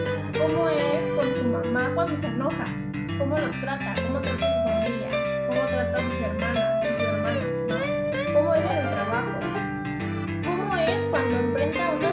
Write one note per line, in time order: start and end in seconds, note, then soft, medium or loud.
0.04 0.30 G1 medium
0.04 0.30 G2 medium
0.04 0.31 D3 medium
0.04 0.30 D#3 medium
0.04 0.30 G#3 medium
0.04 0.30 C4 medium
0.04 0.30 D#4 medium
0.04 0.30 G#4 medium
0.04 0.14 B4 medium
0.33 0.46 G1 medium
0.33 0.47 G2 medium
0.33 1.26 D3 medium
0.33 0.47 D3 medium
0.33 1.26 G3 medium
0.33 1.26 B3 medium
0.33 1.26 D4 medium
0.33 1.26 G4 medium
0.33 0.79 A#4 medium
0.48 0.73 C2 medium
0.48 0.74 G2 medium
0.48 0.74 E3 medium
0.77 0.90 C2 medium
0.77 0.90 G2 medium
0.77 0.91 E3 medium
0.77 1.21 B4 medium
0.92 1.17 B1 medium
0.92 1.17 G2 medium
0.92 1.17 D3 medium
1.20 1.33 B1 medium
1.20 1.34 G2 medium
1.20 1.34 D3 medium
1.20 2.04 B4 medium
1.35 1.60 G1 medium
1.35 1.60 G2 medium
1.35 1.60 E3 medium
1.64 1.77 G1 medium
1.64 1.77 G2 medium
1.64 1.77 E3 medium
1.78 2.03 G1 medium
1.78 2.03 G2 medium
1.78 2.04 D3 medium
2.06 2.20 G1 medium
2.06 2.20 G2 medium
2.06 2.21 D3 medium
2.22 2.46 C2 medium
2.22 2.47 G2 medium
2.22 2.47 E3 medium
2.49 2.63 C2 medium
2.49 2.63 G2 medium
2.49 2.64 E3 medium
2.65 2.90 B1 medium
2.65 2.90 G2 medium
2.65 2.91 D3 medium
2.94 3.07 B1 medium
2.94 3.07 G2 medium
2.94 3.07 D3 medium
3.08 3.33 G1 medium
3.08 3.34 G2 medium
3.08 3.34 E3 medium
3.36 3.49 B1 medium
3.36 3.50 G2 medium
3.36 3.50 E3 medium
3.36 3.50 G3 medium
3.36 3.50 C4 medium
3.36 3.50 E4 medium
3.36 3.50 G4 medium
3.51 3.76 C2 medium
3.51 3.77 C3 medium
3.51 3.77 G3 medium
3.80 3.93 C2 medium
3.80 3.94 C3 medium
3.80 3.94 G3 medium
3.94 4.19 F2 medium
3.94 4.20 C3 medium
3.94 4.20 A3 medium
3.94 4.25 C5 medium
4.22 4.36 F2 medium
4.22 4.37 C3 medium
4.22 4.37 E3 medium
4.22 4.37 G3 medium
4.22 4.37 A3 medium
4.22 4.37 C4 medium
4.22 4.37 E4 medium
4.22 4.37 G4 medium
4.27 4.32 C5 medium
4.38 4.63 E2 medium
4.38 4.63 C3 medium
4.38 4.63 G3 medium
4.42 4.85 E5 loud
4.65 4.79 E2 medium
4.65 4.80 C3 medium
4.65 4.79 E3 medium
4.65 4.79 G3 medium
4.65 4.80 G3 medium
4.65 4.80 C4 medium
4.65 4.80 E4 medium
4.65 4.80 A4 medium
4.81 5.06 C2 medium
4.81 5.06 C3 medium
4.81 5.07 A3 medium
4.86 5.12 C5 medium
5.09 5.23 C2 medium
5.09 5.23 C3 medium
5.09 5.23 A3 medium
5.09 5.55 D5 medium
5.24 5.49 C2 medium
5.24 5.50 C3 medium
5.24 5.50 G3 medium
5.51 5.66 C2 medium
5.51 5.66 C3 medium
5.51 5.66 G3 medium
5.56 5.99 D5 loud
5.67 5.92 F2 medium
5.67 5.92 C3 medium
5.67 5.93 A3 medium
5.95 6.09 F2 medium
5.95 6.09 C3 medium
5.95 6.09 E3 medium
5.95 6.09 G3 medium
5.95 6.10 A3 medium
5.95 6.09 C4 medium
5.95 6.09 E4 medium
5.95 6.09 G4 medium
5.95 6.41 C5 medium
6.10 6.35 E2 medium
6.10 6.36 C3 medium
6.10 6.36 G3 medium
6.38 6.52 E2 medium
6.38 6.52 C3 medium
6.38 6.53 G3 medium
6.38 6.55 C5 medium
6.53 6.78 C2 medium
6.53 6.79 C3 medium
6.53 6.79 A3 medium
6.53 6.84 E5 medium
6.81 6.95 C2 medium
6.81 6.96 C3 medium
6.81 7.37 D3 medium
6.81 7.38 G3 medium
6.81 6.96 A3 medium
6.81 7.38 B3 medium
6.81 7.38 D4 medium
6.81 7.38 E4 medium
6.81 6.98 D5 medium
6.97 7.22 G1 medium
6.97 7.22 G2 medium
6.97 7.23 D3 medium
6.97 7.27 D5 medium
7.25 7.39 G1 medium
7.25 7.39 G2 medium
7.25 7.39 D3 medium
7.25 7.71 B4 medium
7.39 7.65 C2 medium
7.39 7.66 G2 medium
7.39 7.66 E3 medium
7.68 7.82 C2 medium
7.68 7.82 G2 medium
7.68 7.83 E3 medium
7.68 8.13 D5 medium
7.83 8.08 B1 medium
7.83 8.09 G2 medium
7.83 8.09 D3 medium
8.11 8.25 B1 medium
8.11 8.26 G2 medium
8.11 8.26 D3 medium
8.11 8.72 D5 medium
8.27 8.52 G1 medium
8.27 8.52 G2 medium
8.27 8.52 E3 medium
8.54 8.68 G1 medium
8.54 8.69 G2 medium
8.54 9.10 D3 medium
8.54 8.69 E3 medium
8.54 9.10 G3 medium
8.54 9.10 B3 medium
8.54 9.10 D4 medium
8.54 9.10 G4 medium
8.65 8.69 F#5 medium
8.70 8.95 G1 medium
8.70 8.95 G2 medium
8.70 8.96 D3 medium
8.70 8.95 C5 medium
8.70 8.84 G5 loud
8.83 8.98 F5 medium
8.97 9.11 G1 medium
8.97 9.12 G2 medium
8.97 9.12 D3 medium
8.97 9.12 D5 medium
9.12 9.38 C2 medium
9.12 9.39 G2 medium
9.12 9.39 E3 medium
9.12 9.27 A#4 medium
9.27 9.41 G4 medium
9.40 9.55 C2 medium
9.40 9.55 G2 medium
9.40 9.54 D3 medium
9.40 9.55 E3 medium
9.40 9.55 G3 medium
9.40 9.55 B3 medium
9.40 9.55 D4 medium
9.40 9.56 F4 medium
9.40 9.55 G4 medium
9.55 9.81 B1 medium
9.55 9.81 G2 medium
9.55 9.82 D3 medium
9.55 10.39 G4 medium
9.84 9.98 B1 medium
9.84 9.98 G2 medium
9.84 9.99 D3 medium
9.99 10.24 G1 medium
9.99 10.25 G2 medium
9.99 10.24 D3 medium
9.99 10.25 E3 medium
9.99 10.25 G3 medium
9.99 10.25 B3 medium
9.99 10.25 D4 medium
9.99 10.25 A4 medium
10.27 10.41 G1 medium
10.27 10.41 G2 medium
10.27 10.42 E3 medium
10.42 10.68 D2 medium
10.42 10.68 D3 medium
10.42 10.68 F#3 medium
10.42 10.68 A3 medium
10.42 10.68 D4 medium
10.42 10.68 F#4 medium
10.71 10.84 D2 medium
10.71 10.85 D3 medium
10.71 10.85 A3 medium
10.86 11.11 G2 medium
10.86 11.11 D3 medium
10.86 11.12 B3 medium
10.86 11.14 A#4 medium
11.14 11.28 G2 medium
11.14 11.28 D3 medium
11.14 11.28 B3 medium
11.14 11.69 A#4 medium
11.29 11.54 F#2 medium
11.29 11.55 D3 medium
11.29 11.55 A3 medium
11.57 11.71 F#2 medium
11.57 11.71 D3 medium
11.57 11.71 A3 medium
11.72 11.97 D2 medium
11.72 11.98 D3 medium
11.72 12.11 D3 medium
11.72 12.11 F#3 medium
11.72 12.11 A3 medium
11.72 11.98 B3 medium
11.72 12.11 D4 medium
11.72 12.11 A4 medium
11.72 12.03 C5 medium
12.00 12.11 B1 medium
12.00 12.11 D3 medium
12.00 12.11 B3 medium
12.00 12.11 G4 loud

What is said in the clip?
¿Cómo es con su mamá cuando se enoja? ¿Cómo los trata? ¿Cómo trata a su familia? ¿Cómo trata a sus hermanas, a sus hermanos, no? ¿Cómo es en el trabajo? ¿Cómo es cuando enfrenta una